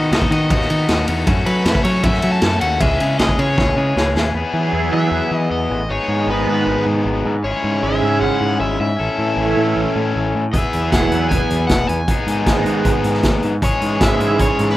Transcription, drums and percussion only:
0.12 snare, ride
0.22 kick
0.32 ride
0.50 kick, ride
0.61 snare
0.70 ride
0.88 snare, ride
1.08 ride
1.27 kick, ride
1.46 ride
1.65 snare, ride
1.75 kick
1.84 ride
2.03 kick, ride
2.13 snare
2.22 ride
2.41 snare, ride
2.61 ride
2.80 kick, ride
3.00 ride
3.19 snare, ride
3.29 kick
3.39 ride
3.58 kick, snare
3.97 snare
4.17 snare
10.54 kick, closed hi-hat
10.73 closed hi-hat
10.92 kick, snare, closed hi-hat
11.12 closed hi-hat
11.31 kick, closed hi-hat
11.50 closed hi-hat
11.69 kick, snare, closed hi-hat
11.89 closed hi-hat
12.08 kick, closed hi-hat
12.28 closed hi-hat
12.46 kick, snare, closed hi-hat
12.66 closed hi-hat
12.85 kick, closed hi-hat
13.04 closed hi-hat
13.13 snare
13.23 kick, snare, closed hi-hat
13.43 closed hi-hat
13.62 kick, closed hi-hat
13.81 closed hi-hat
14.00 kick, snare, closed hi-hat
14.20 closed hi-hat
14.39 kick, closed hi-hat
14.59 closed hi-hat
14.69 snare

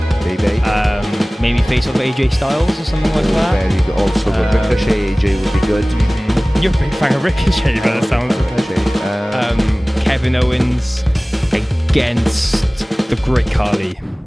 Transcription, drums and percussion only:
0.01 ride
0.11 kick, ride
0.20 snare
0.29 ride
0.38 snare
0.47 snare, ride
0.57 kick
0.65 snare, ride
0.75 snare
0.84 kick, ride
1.02 snare, ride
1.12 snare
1.20 snare, ride
1.30 snare
1.58 kick, ride
1.67 snare
1.76 kick, ride
1.85 snare
1.95 snare, ride
2.04 snare
2.13 ride
2.23 kick
2.31 kick, open hi-hat
2.50 snare, ride
2.60 kick
2.68 snare, ride
2.78 snare
2.87 ride
2.96 ride
3.04 snare, ride
3.14 snare, ride
3.23 snare, ride
3.28 snare, ride
3.32 snare, ride
3.37 snare, ride
3.41 snare, ride
3.51 kick
3.60 ride
3.69 snare
3.79 kick, ride
3.97 snare, ride
4.06 snare
4.15 snare, ride
4.25 snare
4.34 ride
4.52 kick, ride
4.62 snare
4.71 kick, ride
4.81 snare
4.89 snare, ride
4.99 snare
5.08 ride
5.17 kick
5.27 kick, open hi-hat
5.44 snare, ride
5.54 kick
5.63 snare, ride
5.72 snare
5.82 ride
5.90 ride
6.00 kick, ride
6.09 snare
6.17 ride
6.28 snare
6.37 snare, ride
6.46 kick
6.55 snare, ride
6.64 snare
6.73 kick, ride
6.92 snare, ride
7.02 snare
7.10 snare, ride
7.19 snare
7.29 ride
7.47 kick, ride
7.56 snare
7.65 kick, ride
7.75 snare
7.83 snare, ride
7.94 snare
8.02 snare, ride
8.11 kick
8.21 ride
8.30 snare, ride
8.40 kick
8.48 ride
8.58 snare, ride
8.68 snare
8.76 snare, ride
8.86 snare, ride
8.94 snare, ride
9.05 snare
9.13 ride
9.32 ride
9.41 snare
9.49 ride
9.59 snare, ride
9.68 kick, ride
9.87 snare, ride
9.96 snare
10.06 snare, ride
10.15 snare
10.24 ride
10.41 kick, ride
10.51 snare
10.60 snare, ride
10.70 snare
10.78 ride
10.97 ride
11.06 kick
11.15 kick, open hi-hat
11.33 snare, ride
11.43 kick
11.51 snare, ride
11.61 snare
11.71 ride
11.80 ride
11.89 kick, ride
11.98 snare
12.07 ride
12.16 snare
12.26 snare, ride
12.34 snare
12.44 ride
12.53 snare, ride
12.62 kick, ride
12.80 snare, ride
12.90 snare
12.99 snare, ride
13.09 snare
13.17 ride
13.36 kick, ride
13.46 snare
13.54 kick, ride
13.64 snare
13.73 snare, ride
13.82 snare

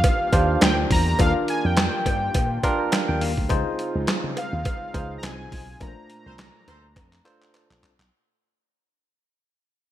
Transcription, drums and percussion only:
0.04 kick, closed hi-hat, cowbell
0.33 kick, closed hi-hat, cowbell
0.61 snare, clap, closed hi-hat, cowbell
0.91 kick, open hi-hat
1.19 kick, closed hi-hat, cowbell
1.48 closed hi-hat
1.77 snare, clap, closed hi-hat, cowbell
2.06 kick, closed hi-hat, cowbell
2.34 kick, closed hi-hat, cowbell
2.63 kick, closed hi-hat, cowbell
2.92 snare, clap, closed hi-hat, cowbell
3.21 open hi-hat
3.38 kick
3.49 kick, closed hi-hat, cowbell
3.79 closed hi-hat
4.07 snare, clap, closed hi-hat, cowbell
4.37 closed hi-hat, cowbell
4.65 kick, closed hi-hat, cowbell
4.94 kick, closed hi-hat, cowbell
5.23 snare, clap, closed hi-hat, cowbell
5.52 kick, open hi-hat
5.81 kick, closed hi-hat, cowbell
6.10 closed hi-hat
6.38 snare, clap, closed hi-hat, cowbell
6.68 closed hi-hat, cowbell
6.96 kick, clap, closed hi-hat, cowbell
7.13 clap, closed hi-hat
7.25 clap, closed hi-hat, cowbell
7.42 clap
7.54 clap, closed hi-hat, cowbell
7.71 clap
7.83 clap, closed hi-hat
8.00 clap

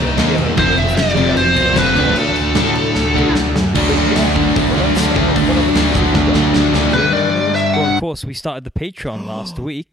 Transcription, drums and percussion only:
0.18 snare, crash
0.38 crash
0.57 kick, crash
0.78 crash
0.97 snare, crash
1.17 crash
1.37 crash
1.56 crash
1.76 snare, crash
1.96 crash
2.16 crash
2.36 crash
2.55 snare, crash
2.75 crash
2.95 snare
3.35 snare
3.56 snare
3.75 kick, crash
4.16 snare, open hi-hat
4.36 kick
4.56 kick, open hi-hat
4.97 snare, open hi-hat
5.16 kick
5.36 kick, open hi-hat
5.75 snare, open hi-hat
5.95 kick
6.14 kick, snare
6.34 snare
6.54 snare
6.74 snare

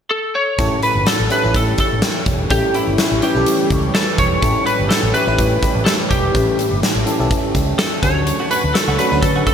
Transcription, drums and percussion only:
0.59 kick, closed hi-hat
0.83 closed hi-hat
1.06 snare, closed hi-hat
1.30 closed hi-hat
1.54 kick, closed hi-hat
1.78 kick, closed hi-hat
2.02 snare, closed hi-hat
2.26 kick, closed hi-hat
2.50 kick, closed hi-hat
2.74 closed hi-hat
2.98 snare, closed hi-hat
3.22 closed hi-hat
3.46 closed hi-hat
3.70 kick, closed hi-hat
3.95 snare, closed hi-hat
4.18 kick, closed hi-hat
4.42 kick, closed hi-hat
4.67 closed hi-hat
4.91 snare, closed hi-hat
5.14 closed hi-hat
5.39 kick, closed hi-hat
5.63 kick, closed hi-hat
5.86 snare, closed hi-hat
6.11 kick, closed hi-hat
6.35 kick, closed hi-hat
6.59 closed hi-hat
6.83 snare, closed hi-hat
7.07 closed hi-hat
7.31 kick, closed hi-hat
7.55 kick, closed hi-hat
7.79 snare, closed hi-hat
8.03 kick, closed hi-hat
8.27 closed hi-hat
8.51 closed hi-hat
8.75 snare, closed hi-hat
8.99 closed hi-hat
9.22 kick, closed hi-hat
9.47 kick, closed hi-hat

